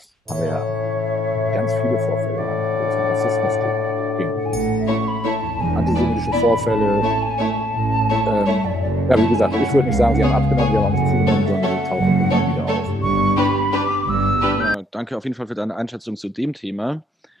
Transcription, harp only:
0.28 A2
0.46 E3
0.64 C#4
0.82 E4
1.00 A4
1.18 E4
1.35 A2
1.51 E3
1.69 C#4
1.86 E4
2.04 A4
2.22 E4
2.38 A2
2.55 A3
2.73 D4
2.92 F#4
3.10 A4
3.27 F#4
3.45 A2
3.61 A3
3.98 F#4
4.18 A4
4.35 A2 F#4
4.40 C#4
4.45 E4
4.49 A4
5.43 E2
5.47 D4
5.51 E4
5.56 B4
6.50 A2
6.54 C#4
6.59 E4
6.63 A4
8.64 F#2
8.68 C#4
8.73 E4
8.77 A4
9.70 C#3
9.74 B3
9.79 C#4
9.84 G#4
10.75 F#2
10.80 A3
10.84 C#4
10.88 A4
12.86 G2
12.90 D4
12.94 E4
12.99 G4

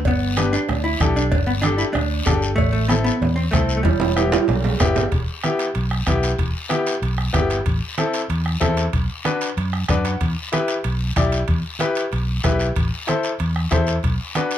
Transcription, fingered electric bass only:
0.05 G1
0.69 D2
1.01 B1
1.32 G1
1.95 D2
2.27 G1
2.58 A1
3.21 E2
3.53 C2
3.85 E1
4.49 B1
4.81 G1
5.12 E1
5.76 B1
6.08 B1
6.39 E1
7.02 B1
7.34 G1
7.66 A1
8.30 E2
8.62 E2
8.94 B1
9.57 F#2
9.89 F#2
10.21 E2
10.85 B1
11.17 B1
11.49 E2
12.13 B1
12.45 B1
12.77 A1
13.40 E2
13.72 E2
14.04 B1

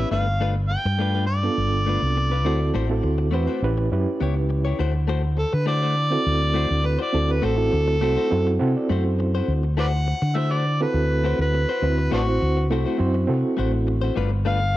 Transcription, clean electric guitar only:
Already playing: B4
0.00 C#4 E4
0.12 A3 D4 F4 B4
0.28 muted clean electric guitar stroke
0.40 A3 D4 F4 B4
0.56 muted clean electric guitar stroke
0.70 muted clean electric guitar stroke
0.86 muted clean electric guitar stroke
0.99 A3 D4 F4 B4
1.14 A3 D4 F4 B4
1.28 muted clean electric guitar stroke
1.43 muted clean electric guitar stroke
1.86 A3 D4 F4 B4
2.02 muted clean electric guitar stroke
2.17 muted clean electric guitar stroke
2.31 D4 F4 B4
2.45 A3 E4 F#4 C5
2.61 muted clean electric guitar stroke
2.74 A3 E4 F#4 C5
2.89 muted clean electric guitar stroke
3.03 muted clean electric guitar stroke
3.18 muted clean electric guitar stroke
3.31 A3 E4 F#4 C5
3.47 A3 E4 F#4 C5
3.62 muted clean electric guitar stroke
3.78 muted clean electric guitar stroke
4.21 B3 E4 G4 C#5
4.36 muted clean electric guitar stroke
4.49 muted clean electric guitar stroke
4.65 E4 G4 C#5
4.79 A3 E4 F#4 C5
4.94 muted clean electric guitar stroke
5.08 A3 E4 F#4 C5
5.23 muted clean electric guitar stroke
5.37 muted clean electric guitar stroke
5.53 muted clean electric guitar stroke
5.66 A3 E4 F#4 C5
5.82 A3 E4 F#4 C5
5.96 muted clean electric guitar stroke
6.12 muted clean electric guitar stroke
6.54 A3 E4 F#4 C5
6.70 muted clean electric guitar stroke
6.84 muted clean electric guitar stroke
6.99 E4 F#4 C5
7.29 muted clean electric guitar stroke
7.42 A3 E4 F#4 C5
7.58 muted clean electric guitar stroke
7.71 muted clean electric guitar stroke
7.88 muted clean electric guitar stroke
8.01 A3 E4 F#4 C5
8.17 A3 E4 F#4 C5
8.31 muted clean electric guitar stroke
8.47 muted clean electric guitar stroke
8.89 A3 E4 F#4 C5
9.05 muted clean electric guitar stroke
9.19 muted clean electric guitar stroke
9.35 E4 F#4 C5
9.63 muted clean electric guitar stroke
9.77 A3 E4 F#4 C5
9.93 muted clean electric guitar stroke
10.07 muted clean electric guitar stroke
10.22 muted clean electric guitar stroke
10.35 A3 E4 F#4 C5
10.51 A3 E4 F#4 C5
10.65 muted clean electric guitar stroke
10.81 muted clean electric guitar stroke
11.24 A3 E4 F#4 C5
11.40 muted clean electric guitar stroke
11.54 muted clean electric guitar stroke
11.69 E4 F#4 C5
11.98 muted clean electric guitar stroke
12.11 A3 E4 F#4 C5
12.28 muted clean electric guitar stroke
12.42 muted clean electric guitar stroke
12.57 muted clean electric guitar stroke
12.71 A3 E4 F#4 C5
12.86 A3 E4 F#4 C5
12.99 muted clean electric guitar stroke
13.14 muted clean electric guitar stroke
13.57 A3 E4 F#4 C5
13.87 muted clean electric guitar stroke
14.01 E4 F#4 C5
14.16 A3 D4 F4 B4
14.32 muted clean electric guitar stroke
14.45 A3 D4 F4 B4
14.60 muted clean electric guitar stroke

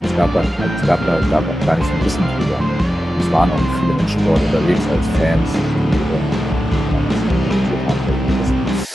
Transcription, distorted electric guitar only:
0.01 F2 F3
0.21 D2 D3
0.41 muted distorted electric guitar stroke
0.59 A2 A3
0.81 D2
1.01 C3 C4
1.19 D2 D3
1.40 C3 C4
1.61 D2
1.80 D3 D4
2.00 D2 D3
2.20 C3 C4
2.41 D2
2.60 D2 D3
2.80 F2 F3
3.39 D2 D3
3.59 C3 C4
3.98 G#2 G#3
4.35 D2 A2
4.40 D3
4.55 D3
4.60 A2
4.75 D2 A2 D3
4.95 D3
4.99 A2
5.34 D3
5.39 A2
5.54 D2 A2
5.58 D3
5.92 D2 A2
5.97 D3
6.10 D3
6.16 A2
6.30 D2 A2
6.35 D3
6.49 D3
6.54 A2
6.90 D3
6.95 A2
7.08 D2 A2
7.13 D3
7.28 G3 C4
7.32 C3
7.48 C3 G3
7.53 C4
7.69 G3 C4
7.88 C3 G3
7.92 C4
8.07 C4
8.12 G3
8.46 C4
8.51 G3
8.65 C3 G3
8.69 C4

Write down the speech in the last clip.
Es gab, gar, also es gab da gar, gar nicht so ein Wissen drüber. Und es waren auch nicht viele Menschen dort unterwegs als Fans, die irgendwie das damals skandalisiert haben oder ähnliches.